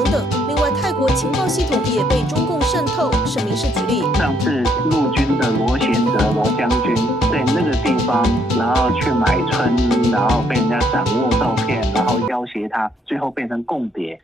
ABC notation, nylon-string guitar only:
X:1
M:4/4
L:1/16
Q:1/4=117
K:G
V:1 name="Nylon-string guitar"
A,2 B,2 z D2 C2 D2 E2 C B,2 | A,2 B,2 z D2 C2 D2 E2 z B,2 | A,2 B,2 z D2 C2 D2 E2 C B,2 | A,2 B,2 z D2 C2 D2 E2 C B,2 |
A,2 B,2 z D2 C2 D2 E2 C B,2 | A,2 B,2 z D2 C2 D2 E2 C B,2 |]